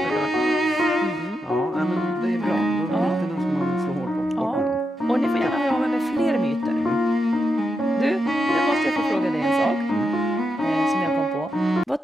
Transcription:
Already playing: C#4
0.10 D#4 G#4
0.34 F#4
0.79 F4
1.50 F#4
1.73 F#3 D#4
1.96 F4
2.21 A#3
2.43 G#3 D#4
2.89 F#3 C#4
3.36 F#3 D#4
3.61 F4
4.07 D#4
4.53 C#4
4.99 A#3 D#4
5.24 F4
5.41 D#4
5.47 C#4
5.70 B3 D#4
6.16 A#3 C#4
6.63 A#3 D#4
6.85 F4
7.33 D#4
7.58 G#3
7.79 A#3 C#4
8.26 C#4 D#4
8.49 F4
8.72 D#4
8.96 C#4 D#4
9.21 B3
9.42 C#4
9.65 A#3
9.89 G#3 D#4
10.13 F4
10.39 B3
10.59 C#4 D#4
11.06 C#4
11.51 F#3 D#4
11.76 F4

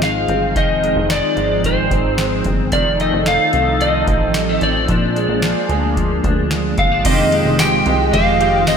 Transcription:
Already playing: G#1 D#3 F3 C4 D#4 G#4
0.02 G#3 F5, snare, closed hi-hat
0.28 G1 C4, closed hi-hat
0.56 F1 D#3 C4 D#4 D#5, kick, closed hi-hat
0.83 G#3, closed hi-hat
0.96 F1
1.10 D#3 D5, snare, closed hi-hat
1.37 G#1 G#3, closed hi-hat
1.64 D#3 C5, kick, closed hi-hat
1.91 G#1 C4, kick, closed hi-hat
2.18 G#3, snare, closed hi-hat
2.44 G1 C4, kick, closed hi-hat
2.71 F1 D#3 F3 C4 D#4 A4 D5, kick, closed hi-hat
3.00 A3 D#5, closed hi-hat
3.13 F1
3.26 D#3 F5, snare, closed hi-hat
3.53 C2 A3, closed hi-hat
3.81 D#3 D#5, closed hi-hat
4.07 A1 C4, kick, closed hi-hat
4.34 G3, snare, closed hi-hat
4.49 A3
4.61 A1 C4 D5, closed hi-hat
4.88 A#1 F3 A#3 D4 G#4, kick, closed hi-hat
5.16 G#3, closed hi-hat
5.29 A#1
5.42 F3, snare, closed hi-hat
5.69 D2 G#3, closed hi-hat
5.97 F3, kick, closed hi-hat
6.24 D2 D4, kick, closed hi-hat
6.51 G#3, snare, closed hi-hat
6.78 G1 C4 F5, kick, closed hi-hat
6.92 D4
7.03 F1 F2 C3 D#3 G#3 F4 D#5 G5, kick, crash, ride
7.07 G#3 C4 G4
7.32 G#3, ride
7.45 F1
7.59 G4 G5, snare, ride, tambourine
7.86 C2 G#3, ride
8.11 F1 D#3 G#3 C4 F5, kick, ride
8.15 G4
8.41 G4, ride
8.67 C4 D#5, snare, ride, tambourine

